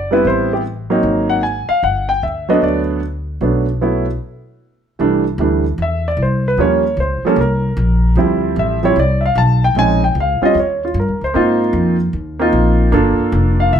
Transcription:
Already playing: F#1 D5
0.11 G3 B3 C4 E4 B4
0.24 A1 C5
0.53 G4
0.90 F#3 A#3 C4 D#4
1.03 G#1
1.29 F#5
1.43 G#5
1.69 F5, muted upright bass stroke
1.83 G1 F#5
2.09 G5
2.23 D2 E5
2.49 F#3 A3 B3 D4 D#5
2.62 D2 D5
3.41 B1 F#3 A3 B3 D4
3.81 F#3 A3 B3 E4
4.99 C2 E3 G3 A3 D4
5.38 D2 E3 G3 A3 D4
5.78 E2
5.82 E5
6.08 D5
6.17 C2
6.22 C5
6.48 B4
6.57 D#2 F3 G3 A#3 C#4 C#5
6.97 C#2 C5
7.23 F3 G3 A#3 A4, muted upright bass stroke
7.27 C#4
7.36 C2
7.41 A#4
7.77 A#1
8.16 D2 F3 G3 C4 E4
8.56 A1 E5
8.83 F3 G3 C4 E4 C#5
8.96 C2 D5
9.21 E5
9.26 F5
9.35 B1 A5
9.64 G5
9.75 A#1 G#3 C4 C#4 D#4 G#5
10.04 G5
10.15 C#2
10.20 F5
10.41 G3 C4 C#4 F4, muted upright bass stroke
10.45 D#5
10.54 D#2
10.60 C#5
10.85 F4
10.94 G2
11.00 A#4
11.08 D#2
11.21 C#2 C5
11.34 G#2 A#3 C4 D#4 F4
11.73 F2
12.13 D#2
12.39 A#3 C4 D#4 F4
12.53 A#1
12.92 G1 A#3 D4 F4 A4
13.19 muted upright bass stroke
13.32 F1
13.60 F5
13.73 C2 E5

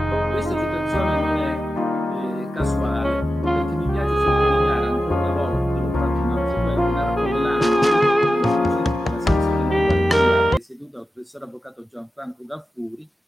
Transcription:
Already playing: F1 G#2 C3 D#3 G#3 C4 D#4 G#4
0.11 G#3 C4 D#4 G#4
0.45 F4
0.53 D#4
0.93 D#2 D#3 G3 A#3 D#4 G4
1.76 G3 A#3 D#4 F4
2.59 C#2 C#3 F3 G#3 C#4 F4
3.04 C#4
3.22 D#2
3.43 F3 G#3 C#4 F4
3.86 C#2 G#4
4.26 C#2 F3 G#3 C#4 G5
5.10 F2 F3 G#3 C#4 F4
5.53 C2
5.92 C#2 C#3 F3 A#3 C#4 F4
6.36 C#4
6.57 A#1
6.77 F3 A#3 C#4 F4
7.17 G#4
7.26 G4
7.32 G#4
7.60 F3 A#3 C#4 F4, snare
7.82 snare
8.02 high tom
8.23 high tom
8.43 F3 A#3 C#4 F4, mid tom
8.65 mid tom
8.86 floor tom
9.06 floor tom
9.26 D#2 D#3 G3 A#3 D#4 G4, kick, floor tom
9.71 G4
9.89 F2, floor tom
10.09 G3 A#3 D#4 G4 A#4, cross-stick
10.52 D#2 C5, floor tom

